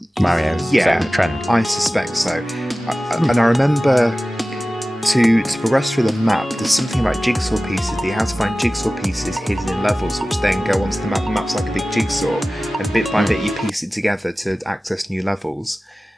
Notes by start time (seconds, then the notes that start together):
0.17 F#2 F#3 A3 F#4 G#4, kick, closed hi-hat
0.38 closed hi-hat
0.59 closed hi-hat
0.80 closed hi-hat
1.01 F4, snare, closed hi-hat
1.23 closed hi-hat
1.44 closed hi-hat
1.65 G#4, closed hi-hat
1.86 B2 B3 D4 F#4, kick, closed hi-hat
2.07 closed hi-hat
2.28 closed hi-hat
2.49 closed hi-hat
2.70 snare, closed hi-hat
2.92 G#4, closed hi-hat
3.13 closed hi-hat
3.24 snare
3.34 closed hi-hat
3.55 A2 A3 G#4, kick, closed hi-hat
3.76 closed hi-hat
3.97 closed hi-hat
4.18 closed hi-hat
4.39 F#4, snare, closed hi-hat
4.61 closed hi-hat
4.82 closed hi-hat
5.03 G#4, closed hi-hat
5.24 C#3 C#4 F4 G#4, kick, closed hi-hat
5.45 kick, closed hi-hat
5.66 closed hi-hat
5.87 closed hi-hat
6.08 snare, closed hi-hat
6.30 C#5, closed hi-hat
6.51 snare, closed hi-hat
6.65 snare
6.72 closed hi-hat
6.79 snare
6.93 F#2 F#3 A3 F#4 G#4, kick, closed hi-hat, riser
7.14 closed hi-hat
7.35 kick, closed hi-hat
7.56 closed hi-hat
7.77 F4, kick, closed hi-hat
7.89 low woodblock
7.99 closed hi-hat, low woodblock
8.20 kick, closed hi-hat
8.41 G#4, closed hi-hat
8.62 B2 B3 D4 F#4, kick, closed hi-hat
8.83 closed hi-hat
9.04 kick, closed hi-hat
9.25 closed hi-hat
9.37 low woodblock
9.46 kick, closed hi-hat
9.58 low woodblock
9.68 G#4, closed hi-hat
9.89 kick, closed hi-hat
10.10 closed hi-hat
10.21 low woodblock
10.31 A2 A3 G#4, kick, closed hi-hat
10.52 closed hi-hat
10.73 kick, closed hi-hat
10.94 closed hi-hat
11.15 F#4, kick, closed hi-hat
11.27 low woodblock
11.37 closed hi-hat, low woodblock
11.58 kick, closed hi-hat
11.79 G#4, closed hi-hat
12.00 C#3 C#4 F4, kick, closed hi-hat
12.21 closed hi-hat
12.42 kick, closed hi-hat
12.63 closed hi-hat
12.75 low woodblock
12.84 kick, closed hi-hat
12.96 low woodblock
13.06 C#5, closed hi-hat
13.27 kick, closed hi-hat
13.48 closed hi-hat
13.59 low woodblock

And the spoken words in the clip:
Mario Yeah. setting the trend. I suspect so. I- And I remember to to progress through the map, there's something about jigsaw pieces. that You have to find jigsaw pieces hidden in levels, which then go onto the map. And map's like a big jigsaw, and bit by hmm. bit you piece it together to access new levels.